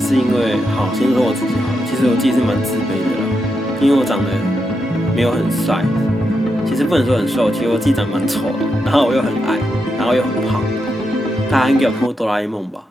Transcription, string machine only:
\new Staff \with { instrumentName = "String machine" } { \time 4/4 \key a \mixolydian \tempo 4 = 119 <a cis' e' cis''>1~ | <a cis' e' cis''>1~ | <a cis' e' cis''>1 | \key a \minor <a e' g' c''>1~ |
<a e' g' c''>1~ | <a e' g' c''>1 | }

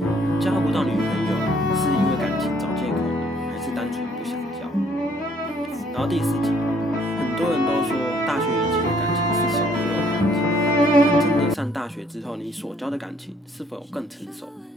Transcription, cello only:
\new Staff \with { instrumentName = "Cello" } { \time 6/8 \key a \major \tempo 4. = 41 cis'4 e'8 fis'8. e'16 d'8 | b4.~ b16 cis'16 d'16 e'16 d'16 b16 | cis'4 e'8 fis'8 e'8 a'8 | f'4 e'8 d'4. | }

